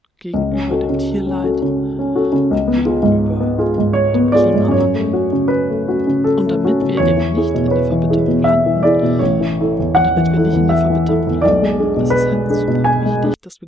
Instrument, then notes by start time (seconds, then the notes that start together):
grand piano
0.34 C#2
0.52 C#4
0.71 F#4 A4
0.89 C#3
1.27 C#4
1.44 F#4 A4
1.62 C#3
1.99 C#4
2.16 F#4 A4
2.32 C#3
2.51 C#2
2.68 B3
2.85 F4 G#4
3.03 G#2
3.40 B3
3.58 F4 G#4
3.78 G#2
3.93 C#5
4.14 B3
4.32 F4 G#4 D5
4.54 G#2
4.68 F#2 C#5
4.94 A3
5.13 C#4 F#4
5.32 C#3
5.48 B4
5.70 A3
5.88 C#4 F#4
6.07 C#3
6.24 A4
6.46 A3
6.64 C#4 F#4
6.82 C#3
6.97 E2 C#5
7.17 E3
7.37 E4 G#4
7.54 B2
7.68 B4 C#5
7.92 E3
8.10 E4 G#4
8.28 B2
8.44 E5
8.66 E3
8.83 E4 G#4 D5
9.03 B2
9.19 A1 C#5
9.40 E3
9.61 E4 A4
9.79 E2
9.95 F#5
10.17 E3
10.37 E4 A4
10.53 E2
10.69 E5
10.90 E3
11.09 E4 A4
11.27 E2
11.42 B1 D5
11.62 G#3
11.80 D4 G#4
11.97 B2
12.10 B4
12.32 G#3
12.50 D4 G#4
12.68 B2
12.84 G#5
13.06 G#3
13.23 D4 G#4